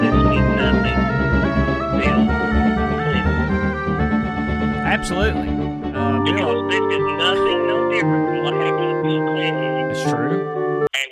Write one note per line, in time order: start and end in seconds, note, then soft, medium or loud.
0.00 0.15 A#2 soft
0.00 0.05 A#2 soft
0.00 0.06 D3 soft
0.00 0.15 A#3 soft
0.00 0.06 A#3 soft
0.00 0.15 D4 soft
0.00 0.08 D4 soft
0.00 0.15 G4 soft
0.00 0.07 G4 soft
0.00 0.11 D5 medium
0.00 0.12 G5 soft
0.12 0.17 C2 medium
0.12 0.18 C2 medium
0.12 1.10 C3 soft
0.12 0.18 C3 medium
0.12 0.18 A3 medium
0.12 0.18 D#4 medium
0.12 0.60 D#5 medium
0.12 0.35 D#5 medium
0.24 0.29 C2 soft
0.24 0.29 C3 soft
0.24 0.29 A3 soft
0.24 0.30 A3 soft
0.24 0.30 D#4 soft
0.35 0.40 C2 soft
0.35 0.42 C2 soft
0.35 0.40 C3 soft
0.35 0.40 A3 soft
0.35 0.41 A3 soft
0.35 0.84 C4 soft
0.35 0.41 D#4 soft
0.35 0.62 C5 medium
0.47 0.52 C2 soft
0.47 0.52 C3 soft
0.47 0.52 A3 soft
0.47 0.54 A3 soft
0.47 0.54 D#4 soft
0.59 0.64 C2 medium
0.59 0.66 C2 medium
0.59 0.64 C3 medium
0.59 0.64 A3 medium
0.59 0.65 A3 medium
0.59 0.65 D#4 medium
0.59 1.10 A4 soft
0.59 0.86 A#4 medium
0.59 1.07 F5 soft
0.72 0.77 C2 soft
0.72 0.77 C3 soft
0.72 0.77 A3 soft
0.72 0.78 A3 soft
0.72 0.78 D#4 soft
0.83 0.88 C2 soft
0.83 0.90 C2 soft
0.83 0.89 C3 soft
0.83 0.89 A3 soft
0.83 1.10 C4 soft
0.83 0.89 D#4 soft
0.83 1.11 A4 medium
0.95 1.00 C2 medium
0.95 1.00 C3 medium
0.95 1.01 A3 medium
0.95 1.02 A3 soft
0.95 1.02 D#4 soft
1.08 2.06 C#3 soft
1.08 1.46 A#4 medium
1.08 2.05 E5 medium
1.19 1.24 C#2 soft
1.19 1.25 E3 soft
1.19 1.25 G3 soft
1.19 1.25 C#4 soft
1.19 1.24 E4 soft
1.31 1.36 C#2 medium
1.31 1.37 C#2 medium
1.31 1.36 E3 medium
1.31 1.36 G3 medium
1.31 2.06 A#3 soft
1.31 1.37 C#4 medium
1.31 1.37 E4 medium
1.43 1.48 C#2 soft
1.43 1.49 E3 soft
1.43 1.49 G3 soft
1.43 1.48 C#4 soft
1.43 1.48 E4 soft
1.43 1.82 C#5 medium
1.55 1.60 C#2 soft
1.55 1.61 C#2 soft
1.55 1.61 E3 soft
1.55 1.61 G3 soft
1.55 1.61 C#4 soft
1.55 1.61 E4 soft
1.55 2.07 E4 soft
1.67 1.72 C#2 medium
1.67 1.72 E3 medium
1.67 1.72 G3 medium
1.67 1.73 C#4 medium
1.67 1.73 E4 medium
1.81 2.07 G4 soft
1.81 2.05 E5 medium
1.92 1.97 C#2 soft
1.92 1.97 E3 soft
1.92 1.97 G3 soft
1.92 1.98 C#4 soft
1.92 1.97 E4 soft
2.03 2.09 D2 medium
2.03 3.02 D3 soft
2.03 2.08 F#3 medium
2.03 2.08 A3 medium
2.03 2.09 A3 medium
2.03 2.08 D4 medium
2.03 2.16 D5 medium
2.03 3.00 F#5 medium
2.15 2.21 D2 soft
2.15 2.21 F#3 soft
2.15 2.20 A3 soft
2.15 2.22 A3 soft
2.15 2.22 D4 soft
2.27 2.33 D2 soft
2.27 2.34 D2 soft
2.27 2.32 F#3 soft
2.27 2.32 A3 soft
2.27 3.02 A3 soft
2.27 2.34 A3 soft
2.27 2.34 D4 soft
2.27 2.53 A#4 medium
2.39 2.45 D2 soft
2.39 2.44 F#3 soft
2.39 2.44 A3 soft
2.39 2.46 A3 soft
2.39 2.47 D4 soft
2.51 2.57 D2 medium
2.51 2.56 F#3 soft
2.51 2.56 A3 soft
2.51 2.59 A3 medium
2.51 2.59 D4 soft
2.51 3.02 F#4 soft
2.51 2.76 A4 soft
2.64 2.69 D2 soft
2.64 2.70 F#3 soft
2.64 2.69 A3 soft
2.64 2.70 A3 soft
2.64 2.70 D4 soft
2.76 2.81 D2 soft
2.76 2.81 F#3 soft
2.76 2.81 A3 soft
2.76 2.82 A3 soft
2.76 2.82 D4 soft
2.76 3.01 G4 medium
2.76 3.02 A4 soft
2.88 2.93 D2 soft
2.88 2.93 F#3 soft
2.88 2.93 A3 soft
2.88 2.94 A3 soft
2.88 2.95 D4 soft
2.99 3.99 D#3 soft
2.99 3.27 A4 medium
2.99 3.49 A5 medium
3.12 3.17 D#2 soft
3.12 3.17 G3 soft
3.12 3.19 C4 soft
3.12 3.19 G4 soft
3.24 3.29 D#2 soft
3.24 3.29 G3 soft
3.24 4.00 G3 soft
3.24 3.30 C4 soft
3.24 3.30 G4 soft
3.24 3.49 A#4 soft
3.37 3.42 D#2 soft
3.37 3.42 G3 soft
3.37 3.43 C4 soft
3.37 3.43 G4 soft
3.49 3.54 D#2 soft
3.49 3.54 G3 soft
3.49 3.55 C4 soft
3.49 4.00 G4 soft
3.49 3.55 G4 soft
3.49 3.75 C5 soft
3.49 3.98 G5 soft
3.62 3.67 D#2 soft
3.62 3.67 G3 soft
3.62 3.68 C4 soft
3.62 3.67 G4 soft
3.74 4.00 G4 soft
3.74 4.00 C5 soft
3.86 3.91 D#2 soft
3.86 3.91 G3 soft
3.86 3.91 C4 soft
3.86 3.92 G4 soft
3.98 4.03 D2 soft
3.98 4.03 D3 soft
3.98 5.97 D3 soft
3.98 4.03 A3 soft
3.98 4.04 D4 soft
3.98 4.04 F#4 soft
3.98 5.46 A4 medium
3.98 5.66 F#5 soft
4.10 4.15 D2 soft
4.10 4.16 D3 soft
4.10 4.15 A3 soft
4.10 4.16 D4 soft
4.10 4.16 F#4 soft
4.23 4.28 D2 soft
4.23 4.28 D3 soft
4.23 5.21 A3 soft
4.23 4.28 A3 soft
4.23 4.29 D4 soft
4.23 4.29 F#4 soft
4.35 4.40 D2 soft
4.35 4.41 D3 soft
4.35 4.41 A3 soft
4.35 4.41 D4 soft
4.35 4.40 F#4 soft
4.47 4.53 D2 soft
4.47 4.53 D3 soft
4.47 4.53 A3 soft
4.47 4.52 D4 soft
4.47 5.45 F#4 soft
4.47 4.53 F#4 soft
4.60 4.65 D2 soft
4.60 4.65 D3 soft
4.60 4.66 A3 soft
4.60 4.65 D4 soft
4.60 4.65 F#4 soft
4.72 4.77 D2 soft
4.72 4.78 D2 soft
4.72 4.78 D3 soft
4.72 4.78 A3 soft
4.72 4.77 D4 soft
4.72 4.77 F#4 soft
4.72 5.69 D5 soft
4.85 4.89 D2 soft
4.85 4.90 D3 soft
4.85 4.90 A3 soft
4.85 4.90 D4 soft
4.85 4.90 F#4 soft
4.97 8.03 D4 soft
5.09 5.14 D2 soft
5.09 5.14 D3 soft
5.09 5.14 A3 soft
5.09 5.15 D4 soft
5.09 5.16 F#4 soft
5.21 5.26 D2 soft
5.21 5.27 D2 soft
5.21 5.26 D3 soft
5.21 5.26 A3 soft
5.21 5.97 A3 soft
5.21 5.28 D4 soft
5.21 5.28 F#4 soft
5.34 5.39 D2 soft
5.34 5.39 D3 soft
5.34 5.39 A3 soft
5.34 5.40 D4 soft
5.34 5.40 F#4 soft
5.46 5.51 D2 soft
5.46 5.52 D2 soft
5.46 5.51 D3 soft
5.46 5.51 A3 soft
5.46 5.52 D4 soft
5.46 5.97 F#4 soft
5.46 5.52 F#4 soft
5.57 5.64 D2 soft
5.57 5.62 D3 soft
5.57 5.63 A3 soft
5.57 5.65 D4 soft
5.57 5.64 F#4 soft
5.70 8.03 D5 soft
5.82 5.88 D2 soft
5.82 5.87 D3 soft
5.82 5.87 A3 soft
5.82 5.89 D4 soft
5.82 5.89 F#4 soft
5.94 8.03 G2 soft
5.94 7.51 G3 soft
5.94 6.22 A#3 medium
5.94 6.42 D5 soft
5.94 6.43 A#5 soft
6.21 6.71 A#3 soft
6.21 6.45 D4 medium
6.46 7.48 G4 soft
6.46 6.57 A#4 medium
6.46 6.97 D5 soft
6.46 6.97 A#5 soft
6.72 7.23 A#3 soft
6.72 6.97 A4 medium
6.98 8.03 D3 soft
6.98 7.48 G4 medium
6.98 8.01 D5 soft
6.98 7.99 A#5 soft
7.24 7.74 A#3 soft
7.49 8.00 F3 soft
7.49 8.03 F4 medium
7.49 8.50 G4 soft
7.75 8.03 A#3 soft
8.00 9.55 D#3 medium
8.00 9.00 D#3 soft
8.00 8.27 D#4 medium
8.00 8.50 C5 soft
8.00 8.50 G5 soft
8.27 8.54 F4 medium
8.50 9.52 G4 soft
8.50 8.77 G4 medium
8.50 9.01 C5 soft
8.50 9.01 G5 soft
8.77 9.78 C4 soft
8.77 9.02 F4 medium
9.02 10.07 D#3 soft
9.02 9.78 D#4 medium
9.02 10.07 C5 soft
9.02 10.02 G5 soft
9.28 10.07 D#4 soft
9.53 10.04 C3 soft
9.53 10.07 G4 soft
9.79 10.07 C4 soft
10.04 10.87 D3 medium
10.04 10.87 D3 soft
10.04 10.16 D4 medium
10.04 10.55 D5 soft
10.04 10.55 F#5 soft
10.30 10.79 A3 soft
10.30 10.42 G4 medium
10.55 10.80 F#4 medium
10.55 10.87 F#4 soft
10.55 10.87 D5 soft
10.55 10.87 F#5 medium
10.81 10.87 A3 soft
10.81 10.87 A4 medium